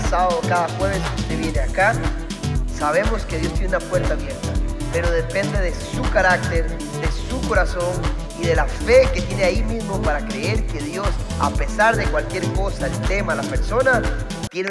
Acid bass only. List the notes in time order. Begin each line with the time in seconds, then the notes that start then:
0.05 A2
0.18 A3
0.43 G3
0.55 E3
0.68 A2
0.80 A2
0.93 E3
1.05 A2
1.18 G2
1.30 A3
1.43 G3
1.55 E2
1.68 D2
1.80 B2
1.93 E3
2.05 E2
2.18 E3
2.43 D3
2.55 B2
2.68 E2
2.80 E2
2.93 E3
3.05 E2
3.18 D2
3.30 B2
3.43 E3
3.55 E2
3.68 E3
3.93 D3
4.05 B2
4.18 E2
4.30 E2
4.43 E3
4.55 E2
4.68 D2
4.80 B2
4.93 E3
5.05 E2
5.18 E3
5.43 D3
5.55 B2
5.68 E2
5.80 E2
5.93 E3
6.05 E2
6.18 D2
6.30 B2
6.43 E3
6.55 E2
6.68 E3
6.93 D3
7.05 B2
7.18 E2
7.30 E2
7.43 E3
7.55 E2
7.68 D2
7.80 B2
7.93 E3
8.05 E2
8.18 E3
8.43 D3
8.55 B2
8.68 E2
8.80 D2
8.93 A2
9.05 E2
9.18 G2
9.30 B2
9.43 D2
9.55 A2
9.68 G2
9.80 E3
9.93 A3
10.05 A2
10.18 A3
10.43 G2
10.55 E3
10.68 A2
10.80 A2
10.93 A3
11.05 A2
11.18 G2
11.30 E3
11.43 A3
11.55 A2
11.68 A3
11.93 G2
12.05 E3
12.18 A2
12.30 A2
12.43 A3
12.55 A2
12.68 G2
12.80 E3
12.93 A3
13.05 A2
13.18 A3
13.43 G2
13.55 E3
13.68 A2
13.80 A2
13.93 A3
14.05 A2
14.18 G2
14.30 E3
14.43 A3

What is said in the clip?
sábado, cada jueves que usted viene acá. Sabemos que Dios tiene una puerta abierta, pero depende de su carácter, de su corazón y de la fe que tiene ahí mismo para creer que Dios, a pesar de cualquier cosa, el tema, la persona, tiene